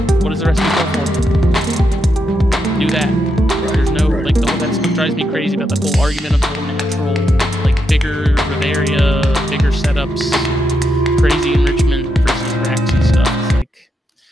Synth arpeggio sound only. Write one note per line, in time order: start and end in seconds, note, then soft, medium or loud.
0.09 0.16 G4 medium
0.21 0.28 G3 medium
0.45 0.50 G4 medium
0.57 0.62 G3 loud
0.94 0.98 A#3 loud
1.06 1.13 G3 medium
1.18 1.26 A#3 medium
1.31 1.38 G3 medium
1.43 1.50 F3 loud
1.67 1.72 A#3 medium
1.79 1.87 G4 medium
1.91 1.99 G3 medium
2.16 2.20 G4 medium
2.28 2.32 G3 loud
2.65 2.69 A3 loud
2.77 2.84 G3 medium
2.89 2.96 A3 medium
3.01 3.09 G3 medium
3.13 3.21 F3 loud
3.38 3.42 A3 medium
3.50 3.57 G4 medium
3.62 3.70 G3 medium
3.87 3.91 G4 medium
3.99 4.03 G3 loud
4.35 4.40 A#3 loud
4.48 4.55 G3 medium
4.60 4.67 A#3 medium
4.72 4.79 G3 medium
4.84 4.91 F3 loud
5.09 5.13 A#3 medium
5.21 5.28 G4 medium
5.33 5.37 C#4 loud
5.45 5.52 G3 medium
5.57 5.68 A#3 medium
5.70 5.81 G2 medium
5.82 5.89 G3 medium